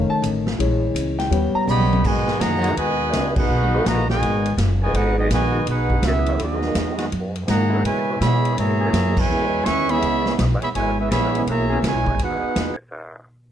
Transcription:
Already playing: D#3 A3 C#4
0.10 A5, muted upright bass stroke
0.22 A1, hi-hat pedal, ride
0.47 snare
0.58 A#1 E3 G#3 C#4, ride
0.95 C#2, hi-hat pedal, ride
1.19 G5, snare, ride
1.30 D#2 G3 B3 C#4, ride
1.54 A#5, muted upright bass stroke
1.65 B1 C#3 G3 B3, hi-hat pedal
1.69 G4 C#5 D#5 B5
1.80 high tom
1.93 high tom
2.03 G#2 B2 D#3 G#3 F#4 B4 D#5 G#5, kick, crash
2.27 snare
2.39 F#2 D#3 F#3 A#3 G#4 D#5 F#5 A#5, snare, hi-hat pedal, ride
2.63 D#3 G#3 B3 F#4, ride
2.76 D#2 B2 D#3 G#3 F#4 B4 D#5 G#5, ride
3.13 C#2, snare, hi-hat pedal, ride
3.36 B3 D#4 F#4 G#4 B4 F#5, kick, crash
3.48 B1 D#3 G#3 B3 F#4
3.85 A#1 A#3 F#4 B4 D#5 A#5, snare, hi-hat pedal, ride
4.08 B2 D#3 G#3 F#4 B4 D#5 G#5, snare
4.22 G#1, ride
4.46 ride
4.57 F#1, snare, hi-hat pedal, ride
4.83 B2 D#3 G#3 F#4 B4 D#5 G#5
4.93 G#1 B3 D#4 F#4 G#4 B4 F#5, ride
5.17 F#3 B3 D#4 F#4 G#4 D#5
5.30 A#1 D#3 G#3 B3 F#4 B4 D#5 G#5, snare, hi-hat pedal, ride
5.51 D#3 G#3 B3 F#4
5.66 B1 B3 D#4 F#4, ride
5.70 D#4 G#4 B4 F#5
5.90 kick
6.02 C#2 F#3 B3 E4 F#4 E5, snare, hi-hat pedal, ride
6.06 G#4
6.26 ride
6.38 D#2 F#3 B3 D#4 F#4 G#4, ride
6.42 D#5
6.62 snare
6.75 E2, snare, hi-hat pedal, ride
6.97 D#3 G#3 B3 F#4, snare, ride
7.12 F#2, ride
7.35 ride
7.48 G#2 D#3 F#3 A#3 G#4 D#5 F#5 A#5, snare, hi-hat pedal, ride
7.70 E3 B3 C#4 E4
7.84 B2 C#3 E3 G#3 E4 B4 C#5 G#5, ride
8.21 B2 E3 G#3 B3 G#4 C#5 E5 B5, snare, hi-hat pedal, ride
8.45 ride
8.57 G#2 B2 E3 A#3 G#4 C#5 E5 A#5, ride
8.81 E3 B3 C#4 G#4
8.93 F#2, snare, hi-hat pedal, ride
9.17 B2 E3 G#3 E4 B4 C#5 G#5, kick, crash
9.29 E2 E3 B3 C#4 G#4
9.65 D#2 E3 G#3 C#4 B4 E5 G#5 C#6, snare, hi-hat pedal, ride
9.89 E3 G#3 B3 C#4 G#4 C#5 E5 B5, ride
10.02 C#2, ride
10.26 snare
10.39 B1, snare, hi-hat pedal, ride
10.61 E3 G#3 B3 G#4 C#5 E5 B5, muted upright bass stroke, ride
10.75 G#1 B2 E3 G#3 E4 B4 C#5 G#5, ride
10.99 G#3 B3 C#4 E4 G#4 B4 E5
11.10 A#1 E3 G#3 B3 G#4 C#5 E5 B5, snare, hi-hat pedal, ride
11.35 E3 B3 C#4 G#4, ride
11.47 B1 B2 E3 A#3 G#4 C#5 E5 A#5, ride
11.70 E3 B3 C#4 G#4
11.82 C#2 B2 E3 G#3, snare, hi-hat pedal, ride
11.86 E4 B4 C#5 G#5
11.94 B1
12.06 G#1, kick
12.18 D#2 G#4, ride
12.23 B3 D#4 F#4 B4 F#5
12.42 muted upright bass stroke
12.56 E2, snare, hi-hat pedal, ride

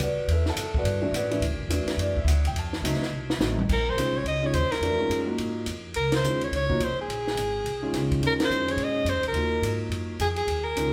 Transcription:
0.00 D2 F#4 B4 D5 F#5
0.18 muted upright bass stroke
0.28 E2 E5, ride
0.32 E4 A4 B4
0.46 A4 E5 A5, snare
0.50 F#5
0.56 F#2, hi-hat pedal, ride
0.74 F#4 B4 D5 F#5, kick
0.84 G2, ride
1.02 E3 A3 D4 F#4
1.12 A2 F#5, hi-hat pedal, ride
1.16 F#4 B4 D5
1.31 E3 A3 D4 E4, ride
1.40 D2, ride
1.50 A1
1.59 G1
1.68 E2 E3 A3 D4 F#4, hi-hat pedal, ride
1.86 muted upright bass stroke, snare, ride
1.97 F#2 D5, ride
2.17 E5, kick
2.25 D2 F#5, hi-hat pedal, ride
2.45 G5, ride
2.53 F2, ride
2.58 A5
2.73 snare
2.82 C#2 F#3 A3 C4 D#4, hi-hat pedal, ride
2.94 snare
2.99 muted upright bass stroke, snare
3.10 C2
3.30 snare
3.39 A1 F#3 A3 C4 D#4, snare, hi-hat pedal
3.59 mid tom
3.69 A#1 A#4, kick, crash
3.89 C5
3.96 C2 D#3 G#3 C#4 F4, hi-hat pedal, ride
4.17 C#5
4.24 C#2 D#5, ride
4.42 D#3 G#3 C#4 F4 C#5
4.53 D#2 C5, hi-hat pedal, ride
4.72 A#4, snare, ride
4.81 F2 E3 A3 D4 F#4, ride
4.98 D#3 G#3 C#4 F4
5.09 F#2, hi-hat pedal, ride
5.26 A#3 D#4 F4 F#4
5.38 G#2, ride
5.66 F2, hi-hat pedal, ride
5.94 C#2 A#4, ride
6.12 C5, snare, ride
6.24 D#2 D#3 G#3 C#4 F4, hi-hat pedal
6.41 C#5, ride
6.51 C#2, ride
6.56 C#5
6.69 F3 A#3 D#4 F#4, kick
6.80 C2, hi-hat pedal, ride
6.84 C5
7.01 G#4
7.08 A#1, ride
7.27 snare
7.36 G#1, hi-hat pedal, ride
7.64 C2, ride
7.82 D#3 G#3 C#4 F4
7.93 C#2, snare, hi-hat pedal, ride
8.11 kick, ride
8.20 D#2 D#3 G#3 C#4 F4, ride
8.27 A#4
8.40 snare, ride
8.44 C5
8.50 F2, hi-hat pedal
8.67 D#3 G#3 C#4 G#4, ride
8.72 C#5
8.77 A#2, ride
8.84 D#5
9.05 F#2, hi-hat pedal, ride
9.09 C5
9.15 D#2
9.23 C#2, ride
9.28 A#4
9.32 D#2 A#3 D#4 F4 F#4, ride
9.62 G#2, hi-hat pedal, ride
9.89 F#2, ride
10.20 F2 G#4, hi-hat pedal, ride
10.36 G#4, ride
10.47 D#2, ride
10.64 A#4
10.76 C#2 D#3 G#3 C#4 F4, hi-hat pedal, ride

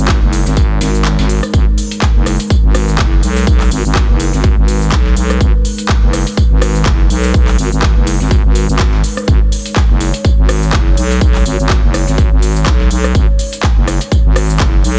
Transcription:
Already playing: G#1 G#3 D#4 A#4 C#5
0.08 kick, snare, clap, tambourine, shaker
0.22 F#1
0.33 open hi-hat, tambourine, shaker
0.46 G#1, snare, shaker
0.57 kick, tambourine, shaker
0.81 G#1, snare, open hi-hat, tambourine, shaker
0.95 shaker
1.05 snare, clap, tambourine, shaker
1.19 G#1, snare, tambourine
1.29 open hi-hat, shaker
1.43 cross-stick, tambourine, shaker
1.54 G#1 B4, kick, tambourine, shaker
1.78 open hi-hat, tambourine, shaker
1.91 closed hi-hat, shaker
2.02 kick, snare, clap, tambourine, shaker
2.15 F#1
2.26 cross-stick, open hi-hat, tambourine, shaker
2.40 closed hi-hat, shaker
2.50 kick, tambourine, shaker
2.64 G#1
2.75 cross-stick, open hi-hat, tambourine, shaker
2.88 shaker
2.99 F#1, kick, snare, clap, tambourine, shaker
3.23 B1, open hi-hat, tambourine, shaker
3.36 snare, open hi-hat, shaker
3.47 B1, kick, tambourine, shaker
3.60 snare, clap, open hi-hat
3.71 G#1, open hi-hat, tambourine, shaker
3.85 G#1, shaker
3.95 kick, snare, clap, tambourine, shaker
4.09 F#1
4.20 open hi-hat, tambourine, shaker
4.33 G#1, snare, shaker
4.44 kick, tambourine, shaker
4.57 G#1
4.68 open hi-hat, tambourine, shaker
4.82 shaker
4.92 B1, kick, snare, clap, tambourine, shaker
5.06 snare
5.16 B1, open hi-hat, tambourine, shaker
5.30 cross-stick, shaker
5.41 G#1, kick, tambourine, shaker
5.65 open hi-hat, tambourine, shaker
5.78 closed hi-hat, shaker
5.89 kick, snare, clap, tambourine, shaker
6.03 F#1
6.13 cross-stick, open hi-hat, tambourine, shaker
6.27 closed hi-hat, shaker
6.37 kick, tambourine, shaker
6.51 G#1
6.62 cross-stick, open hi-hat, tambourine, shaker
6.76 shaker
6.86 F#1, kick, snare, clap, tambourine, shaker
7.10 B1, open hi-hat, tambourine, shaker
7.24 snare, open hi-hat, shaker
7.34 B1, kick, tambourine, shaker
7.48 snare, clap, open hi-hat
7.58 G#1, open hi-hat, tambourine, shaker
7.72 G#1, shaker
7.82 kick, snare, clap, tambourine, shaker
7.96 F#1
8.07 open hi-hat, tambourine, shaker
8.20 G#1, snare, shaker
8.31 kick, tambourine, shaker
8.44 G#1
8.55 open hi-hat, tambourine, shaker
8.69 G#1, shaker
8.79 kick, snare, clap, tambourine, shaker
8.93 snare
9.04 open hi-hat, tambourine, shaker
9.17 cross-stick, shaker
9.28 G#1 C#5, kick, tambourine, shaker
9.52 open hi-hat, tambourine, shaker
9.66 closed hi-hat, shaker
9.76 kick, snare, clap, tambourine, shaker
9.90 F#1
10.00 open hi-hat, tambourine, shaker
10.14 closed hi-hat, shaker
10.25 kick, tambourine, shaker
10.38 G#1
10.49 cross-stick, open hi-hat, tambourine, shaker
10.63 shaker
10.73 F#1, kick, snare, clap, tambourine, shaker
10.97 B1, open hi-hat, tambourine, shaker
11.11 snare, open hi-hat, shaker
11.21 B1, kick, tambourine, shaker
11.35 snare, clap, open hi-hat
11.45 G#1, open hi-hat, tambourine, shaker
11.59 G#1, shaker
11.70 kick, snare, clap, tambourine, shaker
11.83 F#1
11.94 cross-stick, open hi-hat, tambourine, shaker
12.07 G#1, snare, shaker
12.18 kick, tambourine, shaker
12.32 G#1
12.42 open hi-hat, tambourine, shaker
12.56 shaker
12.66 B1, kick, snare, clap, tambourine, shaker
12.80 snare
12.91 B1, open hi-hat, tambourine, shaker
13.04 cross-stick, shaker
13.15 G#1, kick, tambourine, shaker
13.39 open hi-hat, tambourine, shaker
13.53 closed hi-hat, shaker
13.63 kick, snare, clap, tambourine, shaker
13.77 F#1
13.87 cross-stick, open hi-hat, tambourine, shaker
14.01 closed hi-hat, shaker
14.12 kick, tambourine, shaker
14.25 G#1
14.36 cross-stick, open hi-hat, tambourine, shaker
14.50 shaker
14.60 F#1, kick, snare, clap, tambourine, shaker
14.84 B1, open hi-hat, tambourine, shaker

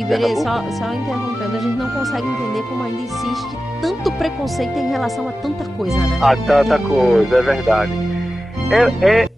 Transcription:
Already playing: A4 F5
0.01 A2 C4 F5
0.24 F4 A5
0.44 G1 G2 E4 A#4 G5 A#5
0.89 A2 D4 G4 G5
1.12 C4 D6
1.33 A#2 A#3 D5 E6
1.55 E5
1.77 A1 A2 C4 F4 D5 F6
2.00 D4
2.20 C3 E4 G4 C5 C6
2.44 A4
2.65 A#2 F4 C5
3.09 A1 A2 C4 F5 D6
3.44 C6
3.53 A#1 A#2 D4 A#4 D5 A#5
3.98 C2 C3 E4 C5 G5
4.45 F1 F2 F4 A4 C5 F5
4.94 A2 A4
5.31 G4
5.40 G2 F4
5.87 C2 C4 C5 C6
6.21 A#1 A#3 A#4 A#5
6.32 A1 A3 A4 A5
6.77 G1 G3 G4 G5
7.21 F1 F3 F4 F5
8.55 F1 F2 F3 A3 C4 F4 A4 C5 C6
8.89 A#3 A#5
9.00 A3 A5

